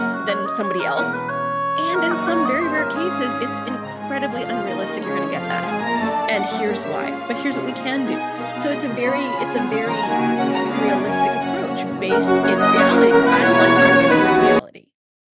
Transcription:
Already playing: F#1 F#2 A#3 C#4 F#4 A#4 F#5
0.13 F#4
0.29 C#5
0.46 D#5
0.63 C#5
0.78 E2 A#4
0.83 C#4
0.87 F#4
0.92 A#4 F#5
0.96 E1 E2 A#3 C#4 A#4
1.13 B4
1.29 C#5
1.78 F#2
1.82 D#4
1.86 F#4
1.91 A#4 F#5
1.96 F#1 F#2 A#3 D#4
2.12 F#4
2.28 C#5
2.44 G2 D#5
2.48 C#4
2.53 E4
2.57 C#5 E5
2.61 G1 G2 A#3 C#4 C5
2.78 G#2 A#4
2.82 C#4
2.87 F4
2.91 C#5
2.95 G#1 G#2 C#4 G#4 F5
3.47 G#2
3.52 C4
3.56 D#4
3.61 D#5
3.65 G#1 G#2 C4 D#4 D#5
3.82 C#3 A#5
3.86 G#3
3.91 F4
3.95 G#2 G#4 C#5 G#5
3.99 G#1 G#3
4.33 F1 F2 F3 F4 F5
4.67 D#2 D#3 D#4 D#5
4.82 F2
4.87 G#3
4.92 F4
4.96 C#5
5.00 C#2 C#3 C#4 C#5
5.33 F1 F2 F3 F4 F5
5.66 G#1 G#2 G#3 G#4 G#5
5.81 A#1 F#2 A#2 A#3 A#4 A#5
5.86 A3
5.90 A4
5.95 A4 D5
5.99 F#1 F#2 A3 D4 A5
6.33 F#1 F#2 D3 F#5
6.48 F#1 F#2 G2 A3
6.53 A#3
6.57 G4
6.62 C#5
6.66 G1 G2 A#3 C#4 G4 A#4 C#5 E5
6.82 G1 G2 G#2 G3 E5
6.87 G#3
6.91 F4
6.96 C#5
7.01 G#1 G#2 G#3 C#4 F4 G#4 F5
7.35 G#1 C#3 F3
7.51 G#1 G#2 C3 C#4
7.56 G#3
7.60 D#4
7.65 C5
7.70 G#1 A#2 G#3 C4 D#4 D#5
7.86 G#1 G#2 B2 D#3
7.90 G#3
7.94 D#4
7.99 D#5
8.04 B1 B2 G#3 B3 D#4 G#5
8.38 B1 B2 D#3 F5
8.55 B1 B2 B3
8.72 B1 B2 G#3 D#5
8.87 B1 B2 C#3 D#3
8.91 G#3
8.96 F4
9.00 C#5
9.04 C#2 C#3 G#3 B3 F4 G#4 C#5 B5
9.38 C#2 C#3 F3 G#5
9.54 C#2 C#3 B3
9.71 C#2 C#3 G#3 F5
9.85 C#2 C#3 D#3 F3 A#5
9.90 F#3
9.94 F#4
9.99 A#4
10.03 D#2 D#3 A#3 F#4 A#4 G#5
10.19 C#3
10.23 F#3
10.28 F#4
10.32 A#4
10.37 C#2 C#3 A#3 C#4 F#4 C#5 F#5
10.52 C#3 A#5
10.57 G#3
10.61 D4
10.66 B3 B4
10.70 B3 C#4 D4 G#4 D5 F5
10.87 F#2 G#5
10.91 F#3
10.96 C#4
11.00 A#4
11.05 F#1 F#2 A#3 C#4 F#4 C#5 G#5
11.13 F#2
11.21 F#2
11.29 F#2
11.37 F#2
11.41 F#2 A#3 C#4 F#4 C#5 F#5
11.52 F#2
11.60 F#2
11.68 F#2
11.76 F#2
11.83 F#2
11.91 F#2
11.98 F#2
12.09 F#1 F#2 F#3 C#4 A#4 F#5
12.27 F#3 C#4 F#4 F#5
12.43 A#3 C#4 C#5 F#5
12.60 C#4 A#4 D#5 F#5
12.76 F#3 C#4 C#5 F#5
12.93 C#3 C#4 A#4 F#5
13.10 E1 E2 E3 A#3 C#4 F#4 A#4 F#5
13.26 A#3 C#4 B4 F#5
13.43 A#3 E4 A#4 C#5 F#5
13.59 A#3 F#4 F#5
13.76 A#3 C#4 F#5
13.92 F#3 A#3 F#5
14.09 D#2 D#3 F#3 B3 D#4 F#4 B4 F#5
14.25 D#4 F#4
14.41 F#4 G#4 C#5

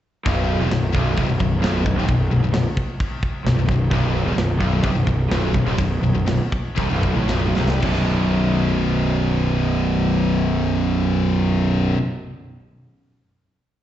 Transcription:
0.26 B0 B1, kick, crash
0.60 E1 E2
0.71 B0 B1, snare, crash
0.93 B0 B1, kick
1.17 C1 C2, kick, crash
1.27 B0 B1
1.40 B0 B1, kick
1.62 B0 B1, snare, crash
1.86 B0 B1, kick
1.96 D#1 D#2
2.08 B0 B1, kick, crash
2.31 B0 B1
2.43 B0 B1
2.54 B0 B1, snare, crash
2.77 kick
3.00 kick, crash
3.23 kick
3.46 B0 B1, snare, crash
3.57 B0 B1
3.65 B0 B1, kick
3.71 B1
3.91 B0 B1, kick, crash
4.25 E1 E2
4.36 B0 B1, snare, crash
4.61 B0 B1, kick
4.82 C1 C2, kick, crash
4.95 B0 B1
5.07 B0 B1, kick
5.28 B0 B1, snare, crash
5.32 B1
5.54 B0 B1, kick
5.65 D#1 D#2
5.78 B0 B1, kick, crash
6.01 B0 B1
6.14 B0 B1
6.26 B0 B1, snare, crash
6.52 kick
6.76 C1 C2, kick, crash
6.89 B0 B1
7.03 kick
7.15 A1 A2
7.28 B0 B1, snare, crash
7.32 B1
7.55 C1 C2, snare
7.68 snare
7.80 B0 B1 F#2 B2, kick, crash

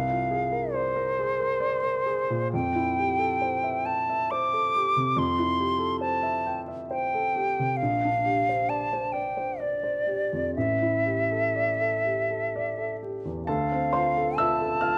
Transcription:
Already playing: C2 F5
0.09 F4
0.31 G#4
0.52 A#4
0.74 C5 D5
0.96 A#4
1.19 G#4
1.39 A#4
1.60 D5
1.83 A#4
2.06 G#4
2.30 A#2
2.53 F2 G5
2.75 E4
2.98 G4
3.19 A4
3.42 C5
3.64 E5
3.85 G5 A5
4.10 E5
4.31 C5 D6
4.53 A4
4.76 G4
4.96 C3
5.17 F2 C6
5.39 E4
5.58 G4
5.79 A4
6.01 C5 A5
6.23 E5
6.46 G5
6.68 E5
6.90 C5 G5
7.14 A4
7.36 G4
7.59 C3
7.77 F5
7.82 A#1
8.05 D4
8.25 G4
8.49 C5
8.69 D5 A5
8.93 C5
9.12 D5 G5
9.37 C5
9.60 D5
9.83 C5
10.07 G4
10.33 F2
10.56 A1 E5
10.82 E4
11.05 G4
11.31 A4
11.55 D5
11.81 A4
12.05 G4
12.31 A4
12.56 D5
12.78 A4
13.03 G4
13.25 E2
13.45 D2 A4 F5 A5
13.72 C4
13.93 F4 C5 C6
14.17 A4
14.37 F4 E5 A5 E6
14.61 A4
14.81 F4 F5 F6

